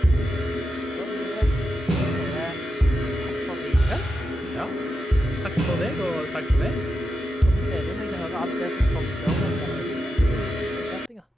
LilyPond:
\new DrumStaff \with { instrumentName = "Drums" } \drummode { \time 4/4 \tempo 4 = 65 <bd cymr>8 cymr8 cymr8 <bd cymr>8 <cymr sn>8 cymr8 <bd cymr>8 cymr8 | <cymc bd>8 cymr16 sn16 cymr8 <bd cymr>8 <cymr sn>8 cymr8 <bd cymr>8 cymr8 | <bd cymr>8 cymr16 sn16 cymr8 <bd cymr>8 <cymr sn>8 cymr8 <bd cymr>8 cymr8 | }